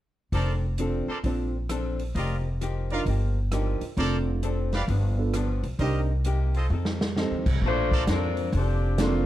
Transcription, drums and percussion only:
0.32 kick, open hi-hat
0.78 closed hi-hat
1.24 kick, open hi-hat
1.69 cross-stick, closed hi-hat
1.99 open hi-hat
2.15 kick, open hi-hat
2.61 closed hi-hat
2.90 open hi-hat
3.06 kick, open hi-hat
3.52 cross-stick, closed hi-hat
3.81 open hi-hat
3.97 kick, open hi-hat
4.43 closed hi-hat
4.73 snare, open hi-hat
4.88 kick, open hi-hat
5.34 cross-stick, closed hi-hat
5.63 open hi-hat
5.79 kick, open hi-hat
6.24 closed hi-hat
6.54 open hi-hat
6.85 snare
7.01 snare
7.16 snare
7.46 kick, crash
7.62 kick
7.92 kick
8.07 snare, closed hi-hat
8.37 open hi-hat
8.53 kick, open hi-hat
8.98 snare, closed hi-hat

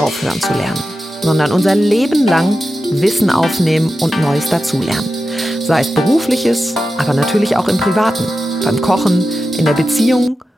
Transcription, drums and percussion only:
0.06 crash, tambourine
0.20 tambourine
0.30 tambourine
0.43 tambourine
0.53 tambourine
0.66 tambourine
0.76 tambourine
0.90 tambourine
0.99 tambourine
1.12 tambourine
1.22 tambourine
1.35 tambourine
1.46 tambourine
1.58 tambourine
1.68 tambourine
1.82 tambourine
1.91 tambourine
2.05 tambourine
2.15 tambourine
2.27 tambourine
2.37 tambourine
2.51 tambourine
2.61 tambourine
2.74 tambourine
2.84 tambourine
2.97 tambourine
3.06 tambourine
3.21 tambourine
3.30 tambourine
3.43 tambourine
3.53 tambourine
3.67 tambourine
3.76 tambourine
3.89 tambourine
3.99 tambourine
4.12 tambourine
4.22 tambourine
4.35 tambourine
4.46 tambourine
4.58 tambourine
4.69 tambourine
4.82 tambourine
4.92 tambourine
5.04 tambourine
5.14 tambourine
5.28 tambourine
5.38 tambourine
5.51 tambourine
5.61 tambourine
5.74 tambourine
5.83 tambourine
5.97 tambourine
6.06 tambourine
6.19 tambourine
6.31 tambourine
6.43 tambourine
6.53 tambourine
6.65 tambourine
6.76 tambourine
6.90 tambourine
6.99 tambourine
7.12 tambourine
7.22 tambourine
7.35 tambourine
7.45 tambourine
7.59 tambourine
7.68 tambourine
7.81 tambourine
7.91 tambourine
8.05 tambourine
8.15 tambourine
8.28 tambourine
8.37 tambourine
8.50 tambourine
8.61 tambourine
8.74 tambourine
8.84 tambourine
8.97 tambourine
9.07 tambourine
9.20 tambourine
9.31 tambourine
9.43 tambourine
9.53 tambourine
9.66 tambourine
9.76 tambourine
9.89 tambourine
9.99 tambourine
10.12 tambourine
10.22 tambourine

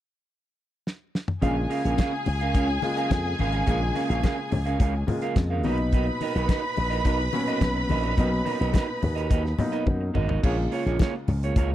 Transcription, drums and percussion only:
0.87 snare
1.15 snare
1.28 mid tom
1.42 kick, closed hi-hat
1.71 open hi-hat
1.85 closed hi-hat
1.98 kick, snare, closed hi-hat, high conga
2.26 open hi-hat, muted conga
2.41 closed hi-hat
2.54 kick, closed hi-hat
2.82 open hi-hat, muted conga
2.97 closed hi-hat
3.11 kick, snare, closed hi-hat, high conga
3.38 open hi-hat, high conga
3.52 closed hi-hat
3.67 kick, closed hi-hat
3.95 open hi-hat, muted conga
4.11 closed hi-hat
4.24 kick, snare, closed hi-hat, high conga
4.52 open hi-hat, muted conga, low conga
4.66 closed hi-hat
4.80 kick, closed hi-hat
5.08 open hi-hat, muted conga, low conga
5.21 closed hi-hat
5.36 kick, snare, closed hi-hat, high conga
5.63 open hi-hat, high conga
5.78 closed hi-hat
5.92 kick, closed hi-hat
6.21 open hi-hat, muted conga
6.36 closed hi-hat
6.49 kick, snare, closed hi-hat, high conga
6.76 open hi-hat, muted conga
6.92 closed hi-hat
7.05 kick, closed hi-hat
7.33 open hi-hat, muted conga
7.47 closed hi-hat
7.61 kick, snare, closed hi-hat, high conga
7.89 open hi-hat, high conga
8.03 closed hi-hat
8.17 kick, closed hi-hat
8.46 open hi-hat, muted conga
8.62 closed hi-hat
8.74 kick, snare, closed hi-hat, high conga
9.02 open hi-hat, muted conga, low conga
9.17 closed hi-hat
9.31 kick, closed hi-hat
9.46 snare
9.59 open hi-hat, muted conga, low conga
9.73 closed hi-hat
9.86 kick, high tom, high conga
10.15 mid tom, high conga
10.29 floor tom
10.43 kick, crash
10.72 open hi-hat
10.87 closed hi-hat
10.99 kick, snare, closed hi-hat, high conga
11.28 open hi-hat, muted conga, low conga
11.43 closed hi-hat
11.56 kick, closed hi-hat

